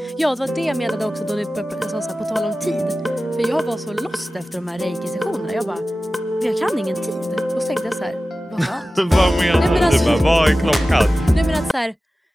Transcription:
Already playing: F3 A3 B3 F4 B4
0.08 shaker
0.20 shaker
0.35 shaker
0.45 E3 A#3 C4 G4 C5, shaker
0.62 shaker
0.74 shaker
0.89 D5, cross-stick, shaker
1.01 D5, shaker
1.16 shaker
1.28 C5, shaker
1.44 shaker
1.55 D5, shaker
1.71 shaker
1.82 cross-stick, shaker
1.98 E5
2.09 shaker
2.25 shaker
2.36 cross-stick, shaker
2.52 D5, shaker
2.61 E3 A#3 C4 F4, shaker
2.71 G4
2.79 shaker
2.90 shaker
3.05 C5, cross-stick, shaker
3.17 A#4, shaker
3.32 shaker
3.44 cross-stick, shaker
3.59 cross-stick, shaker
3.71 shaker
3.87 shaker
3.98 cross-stick, shaker
4.14 cross-stick
4.25 shaker
4.41 shaker
4.52 shaker
4.68 shaker
4.78 F3 A3 E4 G4 C5, shaker
4.95 shaker
5.06 shaker
5.22 A4, cross-stick, shaker
5.33 shaker
5.49 shaker
5.61 G4, shaker
5.76 A4, shaker
5.87 shaker
6.03 shaker
6.14 cross-stick, shaker
6.31 A4
6.41 shaker
6.57 shaker
6.68 D5, cross-stick, shaker
6.84 C5, shaker
6.94 F3 A3 E4 G4, shaker
7.11 shaker
7.23 shaker
7.38 cross-stick, shaker
7.50 shaker
7.65 shaker
7.77 cross-stick, shaker
7.92 cross-stick, shaker
8.31 F5
8.58 A5
9.11 D2 D3 F3 C4 D4 E4 A4, kick, crash, low conga, shaker
9.27 shaker
9.39 open hi-hat, high conga, shaker
9.54 D2 F3 C4 D4 E4 F4 G#4 C5 E5, cross-stick, shaker
9.62 A4, kick, shaker
9.81 high conga, shaker
9.92 D2 F4 C5 E5, open hi-hat, low conga, shaker
10.08 high conga, shaker
10.20 kick, shaker
10.35 shaker
10.47 C2, cross-stick, open hi-hat, high conga, shaker
10.62 high conga
10.73 kick, clap, low conga, shaker
10.89 D2, shaker
11.00 A1, kick, cross-stick, open hi-hat, high conga, low conga, shaker
11.16 shaker
11.28 D2, kick, low conga, shaker
11.43 shaker
11.55 open hi-hat, high conga, shaker

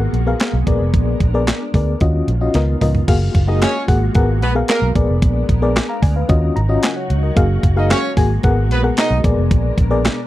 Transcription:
Already playing: G#3 A#3 B3 F#4 G#4 A#4 F#5
0.13 A#1, closed hi-hat
0.27 B3 G#4 A#4 F5
0.40 snare, clap, closed hi-hat
0.53 B1
0.67 A#1 B3 D4 G#4 A#4 D5, kick, closed hi-hat
0.80 F1
0.94 A#1, kick, closed hi-hat
1.20 A#1, kick, closed hi-hat
1.34 B3 G#4 A#4 D5
1.47 snare, clap, closed hi-hat
1.74 D2 B3 G#4 A#4 D5, kick, open hi-hat
2.00 D#2 D#3 C#4 F4 F#4 D#5, kick, closed hi-hat
2.28 A#1, closed hi-hat
2.41 C#4 F4 F#4 D#5
2.54 C#2 B3 F4 A#4 D#5, snare, closed hi-hat
2.81 C#2 B3 F4 A#4 D#5, mid tom, open hi-hat
2.95 floor tom
3.08 F#1 G#3 A#3 F4 F#4 G#4 F5, kick, closed hi-hat, crash
3.35 F#1, kick, closed hi-hat
3.48 A#3 D#4 F#4 G#4 D#5
3.61 C#4 C#5, snare, clap, closed hi-hat
3.87 G#1 A#3 F#4 G#4 F#5, kick, open hi-hat
4.15 G#1 B3 G#4 A#4 F#5, kick, closed hi-hat
4.41 A#1 B3 B4, closed hi-hat
4.55 B3 G#4 A#4 F5
4.68 A#3 A#4, snare, clap, closed hi-hat
4.82 B1
4.95 A#1 G#3 B3 D4 G#4 A#4 D5, kick, closed hi-hat
5.09 F1
5.22 A#1, kick, closed hi-hat
5.49 A#1, kick, closed hi-hat
5.62 B3 G#4 A#4 D5
5.76 G#5 D6, snare, clap, closed hi-hat
5.89 F5 A#5
6.02 D2 D5 G#5, kick, open hi-hat
6.16 B4 F5
6.29 D#2 C#3 F#3 C#4 D#4 F4 F#4 D#5, kick, closed hi-hat
6.56 G#1 A#5, closed hi-hat
6.69 C#4 F4 F#4 D#5
6.83 D#5 F#5 G#5, snare, clap, closed hi-hat
6.96 C#5 F#5
7.10 C#2, closed hi-hat
7.23 A#4 D#5
7.36 F#1 G#3 A#3 F#4 G#4 F5, kick, closed hi-hat
7.63 F#1, kick, closed hi-hat
7.76 A#3 D#4 F#4 G#4 D#5 F5
7.90 C#4 C#5, snare, clap, closed hi-hat
8.17 G#1 A#3 F#4 G#4 G#5, kick, open hi-hat
8.43 G#1 B2 A#3 B3 F#4 G#4 A#4 F#5, kick, closed hi-hat
8.70 A#1 B3 B4, closed hi-hat
8.83 B3 G#4 A#4 F#5
8.97 D#4 D#5, snare, clap, closed hi-hat
9.10 B1
9.24 A#1 B2 B3 D4 G#4 A#4 D5, kick, closed hi-hat
9.37 F1
9.51 A#1, kick, closed hi-hat
9.78 A#1, kick, closed hi-hat
9.90 B3 G#4 A#4 D5
10.05 snare, clap, closed hi-hat

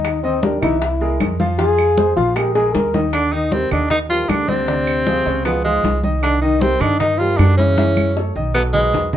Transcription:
Already playing: D#2 D#3 D#4 D#5
0.05 high bongo, high conga, claves
0.23 D#3 C4 D#4 D#5, high bongo, high conga
0.43 G3 D4 G4 A#4, high bongo, high conga
0.61 C2 E3 D#4 E4 E5, high conga, low conga, claves
0.82 E4, high bongo, high conga
1.01 G#3 G#4 A#4, high bongo, high conga
1.20 F2, high bongo, low bongo, high conga, claves
1.40 F3 F4 F5, high bongo, high conga
1.59 F3 F4 G#4 F5, high bongo, high conga
1.78 high bongo, high conga, claves
1.97 G#3 G#4 C5, high bongo, high conga
2.16 A#1 F3 F4 F5, high conga
2.36 G#3 G4 G#4 A#4, high bongo, high conga, claves
2.55 G#3 G#4 A#4, high bongo, high conga
2.75 D#2 A#4, low bongo, high conga
2.94 D#3 D#4 D#5, low bongo, high conga
3.13 D3 D4, high bongo, high conga, claves
3.32 D#3 D#4 D#5, high bongo, high conga
3.51 C3 G3 C4 G4 A#4, high bongo, high conga
3.71 D#2 D3 D#3 D4 D#4 D#5, high conga, low conga, claves
3.90 D#3 D#4, high bongo, high conga, low conga
4.09 F3 G3 F4 G4 A#4, high bongo, high conga
4.29 D2 D3 D4, high bongo, low bongo, high conga, claves
4.47 C3 D3 C4 D4 D5, high bongo, high conga
4.67 D3 D4 D5, high bongo, high conga
4.87 high bongo, high conga, claves
5.06 F3 F4 G#4, high bongo, high conga
5.26 C#2 C#3 C#4 C#5, high conga
5.44 B2 F3 B3 F4 G#4, high bongo, high conga, claves
5.64 G#2 F3 G#3 F4 G#4, high bongo, high conga
5.84 C2, high bongo, low bongo, high conga
6.03 D#3 D#4 D#5, high bongo, high conga
6.22 D3 D4, high bongo, high conga, claves
6.41 D#3 D#4 D#5, high bongo, high conga
6.61 C3 G3 C4 G4 A#4, high bongo, high conga
6.80 G2 D3 D#3 D4 D#4 D#5, high conga, low conga, claves
6.99 D#3 D#4, high bongo, high conga, low conga
7.18 F3 G3 F4 G4 A#4, high bongo, high conga
7.37 F#2 D3 D4, high bongo, low bongo, high conga, claves
7.57 C#3 E3 C#4 E4 E5, high bongo, high conga
7.78 E3 E4 E5, high bongo, high conga
7.97 high bongo, high conga, claves
8.16 A3 A4 C#5, high bongo
8.36 B1 D#3 D#4 D#5
8.54 B2 F#3 B3 F#4 A4, high bongo, claves
8.73 G#2 F#3 G#3 F#4 B4, high bongo, low conga
8.93 E2, high bongo, low bongo, low conga
9.13 D#3 D#4, high bongo, low conga

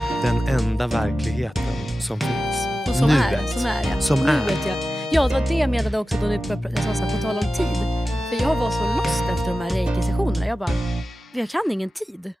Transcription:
Already playing: A#3 A#5
0.10 A#2 F3 D4 F4
0.26 A#1, closed hi-hat
0.59 closed hi-hat
0.91 D2 A#2 F3 D4 C5, closed hi-hat
1.24 closed hi-hat
1.55 A#1 A#2 F3 C4 A#4, kick, closed hi-hat, crash
1.88 A#1, closed hi-hat
2.21 A#2 F3 G3 C4 A#4 G5, snare, closed hi-hat
2.53 closed hi-hat
2.86 A#1 F3 F5, kick, closed hi-hat
3.03 A#2 F3 C4 A#4
3.18 closed hi-hat
3.36 D#3 D#5
3.51 F3 F5, closed hi-hat
3.84 C2 C3 D#3 G3 D#4 A#4 D#5, kick, closed hi-hat
4.16 closed hi-hat
4.49 C3 G3 D#4 A#4, snare, closed hi-hat
4.81 closed hi-hat
5.14 C2, kick, closed hi-hat
5.30 C3 G3 D#4 C5
5.46 closed hi-hat
5.79 snare, closed hi-hat
6.11 A#1 A#2 F3 D4 A#4, kick, closed hi-hat
6.44 A#1, closed hi-hat
6.76 A#2 F3 G3 D4 A#4 G5, snare, closed hi-hat
7.09 snare, closed hi-hat
7.42 A#1 F3 F5, kick, closed hi-hat
7.58 A#2 F3 D4 A#4
7.75 closed hi-hat
8.07 A3 A5, closed hi-hat
8.39 A#1 A#2 F3 A#3 D4 C5 A#5, kick, closed hi-hat
8.72 closed hi-hat
9.05 A#2 F3 D4 C5, snare, closed hi-hat
9.37 kick, closed hi-hat
9.70 A#1, closed hi-hat
9.86 A#2 F3 D4 C5
10.02 closed hi-hat
10.35 closed hi-hat
10.67 A#1 A#2 F3 D4 C5, kick, crash

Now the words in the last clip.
den enda verkligheten som finns. Och som är, Nuet. som är ja. Som är. Nuet, Ja. ja, det var det jag menade också då ni började jag sa så här, på tal om tid. För jag var så lost efter de här reiki-sessionerna. Jag bara, jag kan ingen tid.